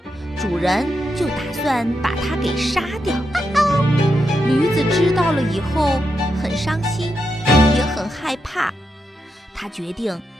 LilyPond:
<<
  \new Staff \with { instrumentName = "Violin section" } { \time 6/8 \key d \major \tempo 4. = 65 r8 a''8 a''8 r8 a''8 a''8 | r8 g''8 g''8 r8 g''8 g''8 | r8 aes''8 aes''8 r8 a''8 a''8 | r8 a''8 a''8 r8 a''8 a''8 |
a''8 r2 r8 | }
  \new Staff \with { instrumentName = "Violin section" } { \time 6/8 \key d \major r8 d''8 d''8 r8 d''8 d''8 | r8 <b' d''>8 <b' d''>8 r8 <b' d''>8 <b' d''>8 | r8 d''8 d''8 r8 <cis'' e''>8 <cis'' e''>8 | r8 <d'' fis''>8 <d'' fis''>8 d''8 fis''16 e''16 fis''8 |
<d'' fis''>8 r2 r8 | }
  \new Staff \with { instrumentName = "Viola section" } { \time 6/8 \key d \major d'8 fis'16 e'16 fis'4 b'8 a'8 | g'2~ g'8 r8 | d'8 g'16 f'16 g'8 a'8 fis'8 e'8 | d'4. r4. |
d'8 r2 r8 | }
  \new Staff \with { instrumentName = "Cello section" } { \clef bass \time 6/8 \key d \major d'2. | b4. a8 b8 g8 | d4. e4. | fis2~ fis16 r8. |
d,8 r2 r8 | }
  \new Staff \with { instrumentName = "Double bass section" } { \clef bass \time 6/8 \key d \major d,4. a,,4. | d,4. d,4. | bes,,4. a,,4. | d,4. a,,4. |
d,8 r2 r8 | }
>>